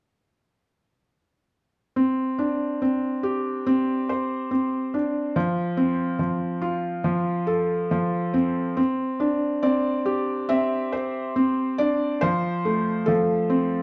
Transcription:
0, 0, Header, 1, 2, 480
1, 0, Start_track
1, 0, Key_signature, 0, "major"
1, 0, Tempo, 859599
1, 1093, Time_signature, 4, 2, 24, 8
1, 1571, Tempo, 847458
1, 3971, Tempo, 858369
1, 7758, End_track
2, 0, Start_track
2, 0, Title_t, "Felt piano"
2, 0, Program_c, 0, 0
2, 1096, Note_on_c, 0, 60, 69
2, 1332, Note_on_c, 0, 62, 59
2, 1565, Note_off_c, 0, 60, 0
2, 1573, Note_on_c, 0, 60, 60
2, 1808, Note_on_c, 0, 67, 64
2, 2045, Note_off_c, 0, 60, 0
2, 2053, Note_on_c, 0, 60, 69
2, 2293, Note_off_c, 0, 62, 0
2, 2296, Note_on_c, 0, 72, 65
2, 2523, Note_off_c, 0, 60, 0
2, 2532, Note_on_c, 0, 60, 65
2, 2770, Note_off_c, 0, 67, 0
2, 2775, Note_on_c, 0, 62, 60
2, 3010, Note_off_c, 0, 60, 0
2, 3012, Note_off_c, 0, 72, 0
2, 3013, Note_off_c, 0, 62, 0
2, 3013, Note_on_c, 0, 53, 78
2, 3247, Note_on_c, 0, 60, 62
2, 3476, Note_off_c, 0, 53, 0
2, 3485, Note_on_c, 0, 53, 62
2, 3724, Note_on_c, 0, 65, 67
2, 3957, Note_off_c, 0, 53, 0
2, 3966, Note_on_c, 0, 53, 72
2, 4204, Note_on_c, 0, 69, 65
2, 4210, Note_off_c, 0, 60, 0
2, 4444, Note_off_c, 0, 53, 0
2, 4452, Note_on_c, 0, 53, 71
2, 4690, Note_on_c, 0, 60, 61
2, 4692, Note_off_c, 0, 65, 0
2, 4923, Note_off_c, 0, 60, 0
2, 4931, Note_on_c, 0, 60, 73
2, 4933, Note_off_c, 0, 69, 0
2, 4936, Note_off_c, 0, 53, 0
2, 5172, Note_on_c, 0, 62, 67
2, 5405, Note_off_c, 0, 60, 0
2, 5411, Note_on_c, 0, 74, 73
2, 5413, Note_on_c, 0, 60, 67
2, 5651, Note_on_c, 0, 67, 68
2, 5889, Note_off_c, 0, 60, 0
2, 5893, Note_on_c, 0, 76, 84
2, 5897, Note_on_c, 0, 60, 73
2, 5911, Note_off_c, 0, 74, 0
2, 6137, Note_off_c, 0, 62, 0
2, 6137, Note_on_c, 0, 72, 64
2, 6354, Note_off_c, 0, 76, 0
2, 6371, Note_off_c, 0, 60, 0
2, 6380, Note_on_c, 0, 60, 73
2, 6615, Note_off_c, 0, 67, 0
2, 6618, Note_on_c, 0, 74, 85
2, 6623, Note_on_c, 0, 62, 62
2, 6848, Note_off_c, 0, 72, 0
2, 6856, Note_on_c, 0, 72, 90
2, 6859, Note_off_c, 0, 60, 0
2, 6861, Note_off_c, 0, 62, 0
2, 6864, Note_on_c, 0, 53, 74
2, 6865, Note_off_c, 0, 74, 0
2, 7103, Note_on_c, 0, 57, 68
2, 7330, Note_on_c, 0, 69, 77
2, 7333, Note_off_c, 0, 53, 0
2, 7342, Note_on_c, 0, 53, 66
2, 7350, Note_off_c, 0, 72, 0
2, 7576, Note_on_c, 0, 60, 68
2, 7758, Note_off_c, 0, 53, 0
2, 7758, Note_off_c, 0, 57, 0
2, 7758, Note_off_c, 0, 60, 0
2, 7758, Note_off_c, 0, 69, 0
2, 7758, End_track
0, 0, End_of_file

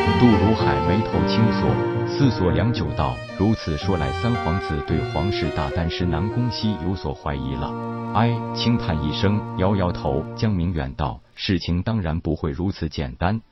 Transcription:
0, 0, Header, 1, 5, 480
1, 0, Start_track
1, 0, Key_signature, -2, "major"
1, 0, Tempo, 536673
1, 530, Time_signature, 4, 2, 24, 8
1, 3893, Tempo, 553506
1, 5333, Tempo, 601805
1, 5813, Tempo, 637620
1, 9733, End_track
2, 0, Start_track
2, 0, Title_t, "Violin"
2, 0, Program_c, 0, 40
2, 0, Note_on_c, 0, 58, 103
2, 286, Note_on_c, 0, 60, 87
2, 299, Note_off_c, 0, 58, 0
2, 523, Note_off_c, 0, 60, 0
2, 529, Note_on_c, 0, 60, 87
2, 1004, Note_off_c, 0, 60, 0
2, 1015, Note_on_c, 0, 62, 72
2, 1971, Note_off_c, 0, 62, 0
2, 2584, Note_on_c, 0, 75, 64
2, 2937, Note_on_c, 0, 74, 63
2, 2950, Note_off_c, 0, 75, 0
2, 3407, Note_on_c, 0, 79, 79
2, 3420, Note_off_c, 0, 74, 0
2, 3890, Note_on_c, 0, 77, 62
2, 3903, Note_off_c, 0, 79, 0
2, 4112, Note_off_c, 0, 77, 0
2, 4117, Note_on_c, 0, 79, 67
2, 4187, Note_off_c, 0, 79, 0
2, 4357, Note_on_c, 0, 77, 62
2, 4833, Note_on_c, 0, 75, 66
2, 4846, Note_off_c, 0, 77, 0
2, 5070, Note_off_c, 0, 75, 0
2, 5076, Note_on_c, 0, 72, 48
2, 5145, Note_off_c, 0, 72, 0
2, 5322, Note_on_c, 0, 70, 49
2, 6035, Note_off_c, 0, 70, 0
2, 6294, Note_on_c, 0, 70, 42
2, 8564, Note_off_c, 0, 70, 0
2, 9733, End_track
3, 0, Start_track
3, 0, Title_t, "Violin"
3, 0, Program_c, 1, 40
3, 0, Note_on_c, 1, 67, 119
3, 290, Note_on_c, 1, 69, 95
3, 304, Note_off_c, 1, 67, 0
3, 526, Note_off_c, 1, 69, 0
3, 531, Note_on_c, 1, 69, 87
3, 1008, Note_on_c, 1, 70, 72
3, 1022, Note_off_c, 1, 69, 0
3, 1987, Note_off_c, 1, 70, 0
3, 2946, Note_on_c, 1, 58, 37
3, 3018, Note_off_c, 1, 58, 0
3, 3905, Note_on_c, 1, 58, 40
3, 3975, Note_off_c, 1, 58, 0
3, 4849, Note_on_c, 1, 63, 37
3, 4918, Note_off_c, 1, 63, 0
3, 5811, Note_on_c, 1, 63, 30
3, 5871, Note_off_c, 1, 63, 0
3, 6302, Note_on_c, 1, 62, 32
3, 8571, Note_off_c, 1, 62, 0
3, 9733, End_track
4, 0, Start_track
4, 0, Title_t, "Viola"
4, 0, Program_c, 2, 41
4, 47, Note_on_c, 2, 57, 70
4, 119, Note_off_c, 2, 57, 0
4, 289, Note_on_c, 2, 57, 63
4, 360, Note_off_c, 2, 57, 0
4, 528, Note_on_c, 2, 53, 74
4, 600, Note_off_c, 2, 53, 0
4, 766, Note_on_c, 2, 53, 57
4, 837, Note_off_c, 2, 53, 0
4, 1004, Note_on_c, 2, 55, 80
4, 1498, Note_on_c, 2, 53, 65
4, 1511, Note_off_c, 2, 55, 0
4, 1987, Note_on_c, 2, 51, 71
4, 2001, Note_off_c, 2, 53, 0
4, 2470, Note_off_c, 2, 51, 0
4, 3416, Note_on_c, 2, 67, 57
4, 4364, Note_on_c, 2, 66, 52
4, 4377, Note_off_c, 2, 67, 0
4, 4592, Note_off_c, 2, 66, 0
4, 4597, Note_on_c, 2, 65, 45
4, 4842, Note_on_c, 2, 66, 50
4, 4855, Note_off_c, 2, 65, 0
4, 5329, Note_on_c, 2, 65, 43
4, 5341, Note_off_c, 2, 66, 0
4, 5572, Note_on_c, 2, 63, 37
4, 5584, Note_off_c, 2, 65, 0
4, 5814, Note_off_c, 2, 63, 0
4, 5821, Note_on_c, 2, 66, 35
4, 6052, Note_off_c, 2, 66, 0
4, 6294, Note_on_c, 2, 58, 36
4, 8564, Note_off_c, 2, 58, 0
4, 9733, End_track
5, 0, Start_track
5, 0, Title_t, "Cello"
5, 0, Program_c, 3, 42
5, 48, Note_on_c, 3, 41, 77
5, 120, Note_off_c, 3, 41, 0
5, 288, Note_on_c, 3, 41, 71
5, 359, Note_off_c, 3, 41, 0
5, 528, Note_on_c, 3, 46, 72
5, 600, Note_off_c, 3, 46, 0
5, 770, Note_on_c, 3, 46, 64
5, 842, Note_off_c, 3, 46, 0
5, 1010, Note_on_c, 3, 46, 64
5, 1081, Note_off_c, 3, 46, 0
5, 1252, Note_on_c, 3, 46, 67
5, 1324, Note_off_c, 3, 46, 0
5, 1499, Note_on_c, 3, 46, 71
5, 1570, Note_off_c, 3, 46, 0
5, 1743, Note_on_c, 3, 46, 64
5, 1814, Note_off_c, 3, 46, 0
5, 1987, Note_on_c, 3, 46, 66
5, 2058, Note_off_c, 3, 46, 0
5, 2227, Note_on_c, 3, 46, 72
5, 2299, Note_off_c, 3, 46, 0
5, 2469, Note_on_c, 3, 46, 55
5, 2844, Note_off_c, 3, 46, 0
5, 3419, Note_on_c, 3, 41, 58
5, 3795, Note_off_c, 3, 41, 0
5, 4364, Note_on_c, 3, 46, 55
5, 4739, Note_off_c, 3, 46, 0
5, 5333, Note_on_c, 3, 46, 46
5, 5711, Note_off_c, 3, 46, 0
5, 6296, Note_on_c, 3, 46, 35
5, 8566, Note_off_c, 3, 46, 0
5, 9733, End_track
0, 0, End_of_file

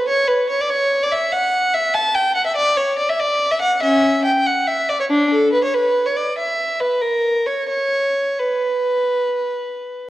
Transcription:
0, 0, Header, 1, 2, 480
1, 0, Start_track
1, 0, Key_signature, 2, "minor"
1, 0, Tempo, 415225
1, 84, Time_signature, 12, 3, 24, 8
1, 3444, Tempo, 424628
1, 7764, Tempo, 454545
1, 11237, End_track
2, 0, Start_track
2, 0, Title_t, "Violin"
2, 0, Program_c, 0, 40
2, 98, Note_on_c, 0, 73, 75
2, 324, Note_on_c, 0, 71, 60
2, 327, Note_off_c, 0, 73, 0
2, 565, Note_off_c, 0, 71, 0
2, 567, Note_on_c, 0, 73, 69
2, 684, Note_off_c, 0, 73, 0
2, 701, Note_on_c, 0, 74, 66
2, 806, Note_on_c, 0, 73, 76
2, 814, Note_off_c, 0, 74, 0
2, 1168, Note_off_c, 0, 73, 0
2, 1192, Note_on_c, 0, 74, 67
2, 1291, Note_on_c, 0, 76, 70
2, 1300, Note_off_c, 0, 74, 0
2, 1529, Note_on_c, 0, 78, 75
2, 1530, Note_off_c, 0, 76, 0
2, 2006, Note_off_c, 0, 78, 0
2, 2015, Note_on_c, 0, 76, 78
2, 2244, Note_on_c, 0, 81, 82
2, 2247, Note_off_c, 0, 76, 0
2, 2481, Note_off_c, 0, 81, 0
2, 2485, Note_on_c, 0, 79, 73
2, 2717, Note_on_c, 0, 78, 67
2, 2721, Note_off_c, 0, 79, 0
2, 2836, Note_off_c, 0, 78, 0
2, 2846, Note_on_c, 0, 76, 68
2, 2960, Note_on_c, 0, 74, 81
2, 2961, Note_off_c, 0, 76, 0
2, 3197, Note_off_c, 0, 74, 0
2, 3200, Note_on_c, 0, 73, 70
2, 3442, Note_off_c, 0, 73, 0
2, 3449, Note_on_c, 0, 74, 73
2, 3562, Note_off_c, 0, 74, 0
2, 3574, Note_on_c, 0, 76, 65
2, 3687, Note_off_c, 0, 76, 0
2, 3694, Note_on_c, 0, 74, 80
2, 4048, Note_off_c, 0, 74, 0
2, 4049, Note_on_c, 0, 76, 70
2, 4165, Note_off_c, 0, 76, 0
2, 4166, Note_on_c, 0, 78, 75
2, 4398, Note_off_c, 0, 78, 0
2, 4405, Note_on_c, 0, 61, 63
2, 4405, Note_on_c, 0, 76, 70
2, 4848, Note_off_c, 0, 61, 0
2, 4872, Note_off_c, 0, 76, 0
2, 4877, Note_on_c, 0, 79, 78
2, 5113, Note_off_c, 0, 79, 0
2, 5120, Note_on_c, 0, 78, 66
2, 5359, Note_on_c, 0, 76, 69
2, 5360, Note_off_c, 0, 78, 0
2, 5601, Note_off_c, 0, 76, 0
2, 5606, Note_on_c, 0, 74, 67
2, 5724, Note_off_c, 0, 74, 0
2, 5730, Note_on_c, 0, 73, 59
2, 5776, Note_off_c, 0, 73, 0
2, 5842, Note_on_c, 0, 62, 71
2, 6073, Note_off_c, 0, 62, 0
2, 6084, Note_on_c, 0, 69, 64
2, 6315, Note_off_c, 0, 69, 0
2, 6317, Note_on_c, 0, 71, 67
2, 6430, Note_off_c, 0, 71, 0
2, 6448, Note_on_c, 0, 73, 58
2, 6557, Note_off_c, 0, 73, 0
2, 6560, Note_on_c, 0, 71, 68
2, 6919, Note_off_c, 0, 71, 0
2, 6921, Note_on_c, 0, 73, 58
2, 7040, Note_off_c, 0, 73, 0
2, 7042, Note_on_c, 0, 74, 57
2, 7282, Note_off_c, 0, 74, 0
2, 7291, Note_on_c, 0, 76, 64
2, 7762, Note_off_c, 0, 76, 0
2, 7769, Note_on_c, 0, 71, 61
2, 7994, Note_on_c, 0, 70, 56
2, 7999, Note_off_c, 0, 71, 0
2, 8467, Note_on_c, 0, 73, 49
2, 8468, Note_off_c, 0, 70, 0
2, 8694, Note_off_c, 0, 73, 0
2, 8706, Note_on_c, 0, 73, 63
2, 9417, Note_off_c, 0, 73, 0
2, 9441, Note_on_c, 0, 71, 52
2, 11237, Note_off_c, 0, 71, 0
2, 11237, End_track
0, 0, End_of_file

